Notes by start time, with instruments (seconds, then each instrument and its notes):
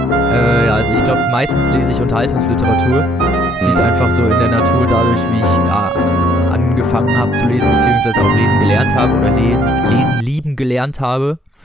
0.08 grand piano C#2 C#3 F3 G#3, double bass C#2, bandoneon F5
0.12 grand piano F4
0.94 double bass G#1, grand piano G#1 G#2 C#3 F3 G#3 F4
1.49 grand piano C#2 C#3 F3 G#3, double bass C#2
1.53 grand piano F4
2.08 double bass D#2
2.15 grand piano D2
2.22 grand piano D#2
2.29 grand piano E2
2.34 double bass F2, grand piano F2 C3 F3 G#3 F4
2.64 bandoneon G5
2.92 bandoneon F5
3.20 double bass C2, grand piano C2 C3 F3 G#3 F4, bandoneon D#5
3.27 bandoneon F5
3.33 bandoneon D#5
3.74 double bass F2, grand piano F2 C3 F3 G#3 F4, bandoneon F5
4.30 bandoneon D#5
4.57 grand piano F2 C#3 F3 A#3 F4, double bass F2, bandoneon C#5
4.87 bandoneon C5
5.15 bandoneon C#5
5.41 double bass F2, grand piano F2 C#3 F3 A#3 F4
5.95 double bass F2, grand piano F2 C#3 F3 A#3 F4
6.78 double bass G1, grand piano G1 G2 D3 G3 A#3
6.82 grand piano G4
7.07 bandoneon A#5
7.33 bandoneon G#5
7.60 double bass D2, grand piano D2 D3 G3 A#3 G4, bandoneon G5
8.14 double bass G1, grand piano G1 G2 D3 G3 A#3, bandoneon A#5
8.18 grand piano G4
8.23 bandoneon C6
8.29 bandoneon A#5
8.69 bandoneon G#5
8.98 double bass C2, grand piano C2 C3 E3 G3 C4, bandoneon G5
9.02 grand piano G4
9.25 bandoneon F5
9.52 bandoneon G5
9.61 bandoneon F5
9.66 bandoneon G5
9.83 double bass G1, grand piano G1 G2 E3 G3 C4 G4